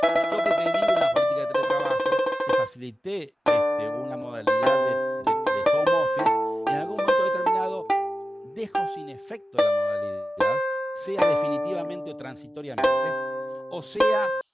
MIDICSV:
0, 0, Header, 1, 2, 480
1, 0, Start_track
1, 0, Tempo, 766284
1, 36, Time_signature, 4, 2, 24, 8
1, 3396, Tempo, 814111
1, 4836, Tempo, 837989
1, 6756, Tempo, 785340
1, 8709, End_track
2, 0, Start_track
2, 0, Title_t, "Pipa"
2, 0, Program_c, 0, 105
2, 17, Note_on_c, 0, 52, 46
2, 20, Note_on_c, 0, 76, 76
2, 46, Note_off_c, 0, 76, 0
2, 54, Note_on_c, 0, 76, 53
2, 90, Note_off_c, 0, 76, 0
2, 97, Note_on_c, 0, 76, 57
2, 140, Note_off_c, 0, 76, 0
2, 148, Note_on_c, 0, 76, 42
2, 192, Note_off_c, 0, 76, 0
2, 200, Note_on_c, 0, 76, 45
2, 231, Note_off_c, 0, 76, 0
2, 239, Note_on_c, 0, 76, 37
2, 279, Note_off_c, 0, 76, 0
2, 287, Note_on_c, 0, 76, 48
2, 310, Note_off_c, 0, 76, 0
2, 317, Note_on_c, 0, 76, 49
2, 354, Note_off_c, 0, 76, 0
2, 362, Note_on_c, 0, 76, 48
2, 405, Note_off_c, 0, 76, 0
2, 413, Note_on_c, 0, 76, 43
2, 457, Note_off_c, 0, 76, 0
2, 465, Note_on_c, 0, 76, 51
2, 507, Note_off_c, 0, 76, 0
2, 515, Note_on_c, 0, 76, 47
2, 546, Note_off_c, 0, 76, 0
2, 553, Note_on_c, 0, 76, 55
2, 596, Note_off_c, 0, 76, 0
2, 604, Note_on_c, 0, 76, 50
2, 627, Note_off_c, 0, 76, 0
2, 634, Note_on_c, 0, 76, 56
2, 689, Note_off_c, 0, 76, 0
2, 727, Note_on_c, 0, 74, 67
2, 963, Note_off_c, 0, 74, 0
2, 967, Note_on_c, 0, 72, 57
2, 1014, Note_off_c, 0, 72, 0
2, 1021, Note_on_c, 0, 72, 39
2, 1057, Note_off_c, 0, 72, 0
2, 1065, Note_on_c, 0, 72, 46
2, 1116, Note_off_c, 0, 72, 0
2, 1125, Note_on_c, 0, 72, 39
2, 1152, Note_off_c, 0, 72, 0
2, 1160, Note_on_c, 0, 72, 41
2, 1184, Note_off_c, 0, 72, 0
2, 1192, Note_on_c, 0, 72, 38
2, 1243, Note_off_c, 0, 72, 0
2, 1250, Note_on_c, 0, 72, 44
2, 1280, Note_off_c, 0, 72, 0
2, 1288, Note_on_c, 0, 72, 38
2, 1320, Note_off_c, 0, 72, 0
2, 1327, Note_on_c, 0, 72, 39
2, 1362, Note_off_c, 0, 72, 0
2, 1370, Note_on_c, 0, 72, 32
2, 1410, Note_off_c, 0, 72, 0
2, 1418, Note_on_c, 0, 72, 41
2, 1445, Note_off_c, 0, 72, 0
2, 1453, Note_on_c, 0, 72, 39
2, 1463, Note_off_c, 0, 52, 0
2, 1496, Note_off_c, 0, 72, 0
2, 1503, Note_on_c, 0, 72, 44
2, 1554, Note_off_c, 0, 72, 0
2, 1561, Note_on_c, 0, 72, 39
2, 1576, Note_off_c, 0, 72, 0
2, 1584, Note_on_c, 0, 72, 54
2, 1642, Note_off_c, 0, 72, 0
2, 2169, Note_on_c, 0, 50, 46
2, 2178, Note_on_c, 0, 74, 80
2, 2756, Note_off_c, 0, 74, 0
2, 2801, Note_on_c, 0, 72, 67
2, 2898, Note_on_c, 0, 48, 49
2, 2906, Note_off_c, 0, 72, 0
2, 2921, Note_on_c, 0, 72, 74
2, 3254, Note_off_c, 0, 72, 0
2, 3300, Note_on_c, 0, 69, 60
2, 3402, Note_off_c, 0, 69, 0
2, 3422, Note_on_c, 0, 72, 73
2, 3519, Note_off_c, 0, 72, 0
2, 3538, Note_on_c, 0, 74, 73
2, 3623, Note_off_c, 0, 50, 0
2, 3636, Note_off_c, 0, 74, 0
2, 3658, Note_on_c, 0, 72, 68
2, 3847, Note_off_c, 0, 48, 0
2, 3849, Note_on_c, 0, 45, 47
2, 3867, Note_off_c, 0, 72, 0
2, 3890, Note_on_c, 0, 69, 72
2, 4103, Note_off_c, 0, 69, 0
2, 4130, Note_on_c, 0, 67, 61
2, 4304, Note_off_c, 0, 67, 0
2, 4318, Note_on_c, 0, 74, 39
2, 4355, Note_off_c, 0, 74, 0
2, 4375, Note_on_c, 0, 72, 64
2, 4588, Note_off_c, 0, 72, 0
2, 4600, Note_on_c, 0, 69, 50
2, 4824, Note_off_c, 0, 69, 0
2, 4855, Note_on_c, 0, 67, 50
2, 5314, Note_off_c, 0, 45, 0
2, 5335, Note_off_c, 0, 67, 0
2, 5342, Note_on_c, 0, 67, 50
2, 5797, Note_off_c, 0, 67, 0
2, 5822, Note_on_c, 0, 74, 90
2, 6269, Note_off_c, 0, 74, 0
2, 6291, Note_on_c, 0, 72, 78
2, 6737, Note_off_c, 0, 72, 0
2, 6739, Note_on_c, 0, 50, 52
2, 6756, Note_on_c, 0, 74, 81
2, 7463, Note_off_c, 0, 74, 0
2, 7711, Note_on_c, 0, 48, 62
2, 7746, Note_on_c, 0, 72, 86
2, 8195, Note_off_c, 0, 50, 0
2, 8425, Note_off_c, 0, 72, 0
2, 8459, Note_on_c, 0, 72, 90
2, 8709, Note_off_c, 0, 48, 0
2, 8709, Note_off_c, 0, 72, 0
2, 8709, End_track
0, 0, End_of_file